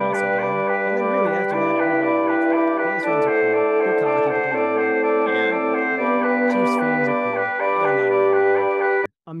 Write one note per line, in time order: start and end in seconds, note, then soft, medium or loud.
0.00 1.35 G2 soft
0.00 1.54 G3 medium
0.00 0.15 G4 soft
0.00 0.15 D5 soft
0.00 0.16 B5 soft
0.13 0.42 B4 soft
0.13 0.41 B4 soft
0.13 0.44 G5 soft
0.39 0.71 G4 soft
0.39 0.69 D5 soft
0.39 0.71 B5 soft
0.67 0.96 B4 soft
0.67 0.98 B4 soft
0.67 0.99 G5 soft
0.96 1.29 G4 soft
0.96 1.27 D5 soft
0.96 1.29 B5 soft
1.25 1.53 B4 soft
1.25 1.55 B4 soft
1.25 1.55 G5 soft
1.52 2.87 G2 soft
1.52 2.81 E4 medium
1.52 1.82 G4 soft
1.52 1.81 D5 soft
1.52 1.82 B5 soft
1.79 2.01 B4 soft
1.79 2.05 B4 soft
1.79 2.04 G5 soft
2.02 2.32 G4 soft
2.02 2.29 D5 soft
2.02 2.32 B5 soft
2.28 2.54 B4 soft
2.28 2.58 B4 soft
2.28 2.55 G5 soft
2.52 2.82 G4 soft
2.52 2.79 D5 soft
2.52 2.81 B5 soft
2.78 3.02 B4 soft
2.78 3.05 B4 soft
2.78 3.02 G5 soft
2.98 3.06 E4 soft
3.03 4.37 A2 soft
3.03 4.55 D4 medium
3.03 3.32 A4 soft
3.03 3.28 D5 soft
3.03 3.30 A5 soft
3.27 3.55 C5 soft
3.27 3.57 C5 soft
3.27 3.56 F#5 soft
3.53 3.83 A4 soft
3.53 3.82 D5 soft
3.53 3.81 A5 soft
3.79 4.05 C5 soft
3.79 4.02 F#5 soft
4.02 4.31 A4 soft
4.02 4.31 D5 soft
4.02 4.28 A5 soft
4.27 4.56 C5 soft
4.27 4.53 F#5 soft
4.51 5.82 A2 soft
4.51 5.50 C4 medium
4.51 4.80 A4 soft
4.51 4.79 D5 soft
4.51 4.79 A5 soft
4.77 5.02 C5 soft
4.77 5.02 F#5 soft
5.03 5.28 A4 soft
5.03 5.28 D5 soft
5.03 5.28 A5 soft
5.26 5.53 C5 soft
5.26 5.53 F#5 soft
5.50 6.01 C4 medium
5.50 5.76 A4 soft
5.50 5.76 D5 soft
5.50 5.75 A5 soft
5.74 5.98 C5 soft
5.74 5.97 C5 soft
5.74 5.98 F#5 soft
5.97 7.42 G2 soft
5.97 7.31 B3 medium
5.97 6.26 G4 soft
5.97 6.24 D5 soft
5.97 6.27 B5 soft
6.22 6.51 B4 soft
6.22 6.53 B4 soft
6.22 6.53 G5 soft
6.50 6.80 G4 soft
6.50 6.81 D5 soft
6.50 6.79 B5 soft
6.78 7.05 B4 soft
6.78 7.06 B4 soft
6.78 7.05 G5 soft
7.06 7.35 G4 soft
7.06 7.38 D5 soft
7.06 7.35 B5 soft
7.34 7.62 B4 soft
7.34 7.61 G5 soft
7.59 8.87 G2 medium
7.59 9.00 G4 medium
7.59 7.86 G4 soft
7.59 7.87 D5 soft
7.59 7.86 B5 soft
7.84 8.07 B4 soft
7.84 8.09 B4 soft
7.84 8.09 G5 soft
8.08 8.33 G4 soft
8.08 8.35 D5 soft
8.08 8.34 B5 soft
8.32 8.58 B4 soft
8.32 8.57 B4 soft
8.32 8.59 G5 soft
8.56 8.81 G4 soft
8.56 8.83 D5 soft
8.56 8.82 B5 soft
8.80 9.02 B4 soft
8.80 9.02 G5 soft
9.03 9.06 G4 soft
9.03 9.06 B5 soft